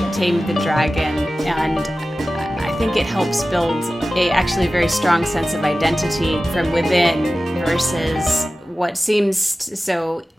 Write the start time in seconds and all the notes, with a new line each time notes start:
Already playing: G2 D3 G3 A#3 D4 G4 D5
0.16 G2 A#4, ride
0.36 G4, high tom
0.46 G2
0.56 D5, snare
0.67 mid tom
0.76 C3 D5, floor tom
0.88 kick
0.96 D#2 D#3 D4 G4 A#4, kick, crash
1.17 G4 D5, kick, closed hi-hat
1.27 D#3 A#4
1.38 snare, closed hi-hat
1.57 D2 G4 A#4, closed hi-hat
1.77 G4 D5, snare, closed hi-hat
1.88 D#3
1.98 G4 C5, snare, closed hi-hat
2.18 D#2 A#2 G4, snare, closed hi-hat
2.28 D5
2.37 D4 G4, closed hi-hat
2.49 C2
2.57 D#2 A#4, kick, closed hi-hat
2.61 D4
2.68 D5
2.80 A#1 A#2 D4 F4 G#4, kick, closed hi-hat
2.88 C5
2.99 G#4 D5, kick, closed hi-hat
3.09 A#2 A#4
3.19 G#4, snare, closed hi-hat
3.39 G#1 D4 G#4 D5, closed hi-hat
3.60 G#4 C5, closed hi-hat
3.69 A#2 A#4
3.81 G#4, closed hi-hat
3.91 D5
4.01 A#1 A#2 G#4 F5, snare, closed hi-hat
4.11 C5
4.22 F4, closed hi-hat
4.31 A#1 D5
4.41 A#2 F4 C5, kick, closed hi-hat
4.51 G4
4.62 G#1 G#2 C4 G#4, kick, closed hi-hat
4.82 C4 D#5, kick, closed hi-hat
4.92 G#2 D#4 C5
5.02 snare, closed hi-hat
5.22 G1 D#3 G4 G#4, closed hi-hat
5.43 D#4 D#5, closed hi-hat
5.53 G#2
5.63 G4 D5, closed hi-hat
5.83 G#1 D#3 D#4, snare, closed hi-hat
5.93 D#5
6.03 C4 G#4, snare, closed hi-hat
6.14 F#1
6.24 G#2 C4 C5, kick, closed hi-hat
6.33 D5
6.44 F1 F2 G#3, kick, closed hi-hat
6.54 C5
6.64 D#4 D5, kick, snare, closed hi-hat
6.73 F2 A#4
6.83 G#4, snare, closed hi-hat
7.04 D#2 F3 G4 D5, snare, closed hi-hat
7.24 D#4 C5, closed hi-hat
7.34 F2 A#4
7.46 G4, closed hi-hat
7.56 C5
7.64 F1 C3 C4 F5, snare, closed hi-hat
7.76 D#4 C5
7.86 G#3, closed hi-hat
7.96 D2 D5
8.06 F2 G#3 C5, kick, closed hi-hat
8.16 G4
8.26 D#2 D#3 D4 G4 D#5, kick, crash
8.31 A#4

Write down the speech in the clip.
ta- tame the dragon. And I think it helps build a actually a very strong sense of identity from within versus what seems so